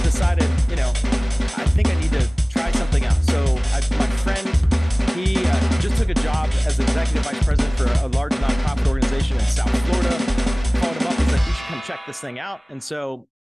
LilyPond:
<<
  \new Staff \with { instrumentName = "Sub bass" } { \clef bass \time 4/4 \key ais \phrygian \tempo 4 = 167 gis,,8 dis,4 gis,,8 gis,,2 | r8 dis,4 gis,,8 r4 r16 dis,,8. | gis,,8 dis,4 gis,,8 gis,,2 | r8 dis,4 gis,,8 r4 dis,4 |
ais,,8 eis,,4 ais,,8 ais,,2 | r8 eis,,4 ais,,8 r4 r16 eis,,8. | ais,,8 eis,,4 ais,,8 ais,,2 | r8 eis,,4 ais,,8 r4 cis,8 gis,,8 |
r1 | }
  \new DrumStaff \with { instrumentName = "Drums" } \drummode { \time 4/4 <hh bd>16 sn16 <hh bd>8 <hh sn>16 sn16 <hh bd>16 sn16 hho16 hh16 hh16 sn16 <hh sn>16 sn16 hh16 sn16 | hh16 sn16 <hh bd>16 bd16 <hh sn>16 sn16 hh16 sn16 <hh bd>8 <hh bd>8 <hh sn>16 sn16 <hh sn>8 | <hh bd>16 sn16 <hh bd>8 <hh sn>16 sn16 <hh bd>16 sn16 hho16 hh16 hh16 sn16 <hh sn>16 sn16 hh16 sn16 | hh16 sn16 <hh bd>16 bd16 <hh sn>16 sn16 hh16 sn16 <hh sn>8 <hh bd>16 <hh sn>16 <hh sn>16 <hh sn>16 <hh sn>16 <hh sn>16 |
<hh bd>16 sn16 <hh bd>8 <hh sn>16 sn16 <hh bd>16 sn16 hho16 hh16 hh16 sn16 <hh sn>16 sn16 hh16 sn16 | hh16 sn16 <hh bd>16 bd16 <hh sn>16 sn16 hh16 sn16 <hh bd>8 <hh bd>8 <hh sn>16 sn16 <hh sn>16 sn16 | <hh bd>16 sn16 <hh bd>8 <hh sn>16 sn16 <hh bd>16 sn16 hho16 hh16 hh16 sn16 <hh sn>16 sn16 <hh sn>16 <hh sn>16 | <hh sn>16 <hh sn>16 <hh sn>16 <hh sn>16 <hh sn>16 sn16 hh16 sn16 <hh sn>16 sn16 <hh sn>16 <hh sn>16 <hh sn>16 <hh sn>16 <cymc bd>8 |
r4 r4 r4 r4 | }
>>